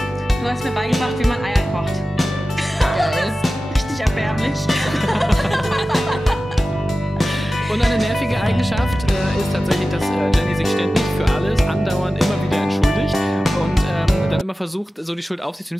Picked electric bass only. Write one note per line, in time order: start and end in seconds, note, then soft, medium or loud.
0.00 1.51 G1 medium
1.56 4.03 G1 medium
4.07 6.54 G1 medium
6.58 9.05 G1 medium
9.08 9.37 G1 medium
9.40 9.68 G1 medium
9.70 9.99 G1 medium
10.01 10.31 G2 medium
10.34 10.62 G1 medium
10.64 10.93 G2 medium
10.95 11.24 G1 medium
11.27 11.56 G1 medium
11.59 11.87 G1 medium
11.89 12.18 G1 medium
12.21 12.49 G1 medium
12.52 12.81 G2 medium
12.83 13.12 G1 medium
13.14 13.43 G2 medium
13.45 13.74 G1 medium
13.77 14.05 G1 medium
14.08 14.37 G1 medium
14.38 14.41 G1 medium